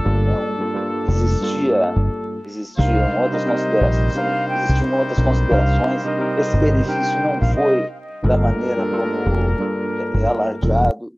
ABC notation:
X:1
M:4/4
L:1/16
Q:"Swing 16ths" 1/4=88
K:Cdor
V:1 name="Flute"
z16 | f3 e4- e f2 g2 z4 | f3 e4- e g3 f e2 z2 | z16 |]
V:2 name="Trumpet section"
[DA]12- [DA]2 z2 | [G,Ec]16- | [G,Ec]12- [G,Ec]2 z2 | [DB]12- [DB]2 z2 |]
V:3 name="Tine electric piano"
[G,,G,B,FA]3 [G,,G,B,FA] [G,,G,B,FA]4 [G,,G,B,FA]6 z2 | [C,G,DEB]3 [C,G,DEB] [C,G,CEB]4 [C,G,DEB]6 [G,CDEB]2 | [C,G,DEB]3 [C,G,DEB] [C,G,CEB]4 [C,G,DEB]6 z2 | [G,,G,B,FA]3 [G,,G,B,FA] [G,,G,B,FA]4 [G,,G,B,FA]6 [G,,G,B,FA]2 |]
V:4 name="Fingered electric bass" clef=bass
G,,,2 z4 F,,,2 z3 G,,, z4 | C,,2 z4 B,,,2 z3 C,, z2 =B,,,2 | C,,2 z4 G,,,2 z3 B,,, z4 | G,,,2 z4 F,,,2 z3 G,,, z2 =E,,,2 |]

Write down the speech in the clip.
é um, existia, existiam outras considerações, existiam outras considerações, esse benefício não foi da maneira como é alardeado.